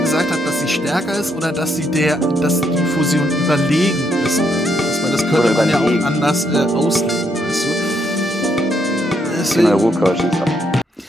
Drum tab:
SH |xxxxxxxxxxxxxxxx|xxxxxxxxxxxxxxxx|xxxxxxxxxxxxxxxx|xxxxxxxxxxxxxxxx|
SD |----------------|---r-----------r|---r--r---rr----|---r-----------r|

SH |xxxxxxxxxxxxxxxx|
SD |---r--r---rroo-o|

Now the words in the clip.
gesagt hat, dass sie stärker ist oder dass sie der, dass die Fusion überlegen ist oder sowas, weil das könnte man ja auch anders äh, auslegen, weißt du. Deswegen, ich kann nicht ab. Ich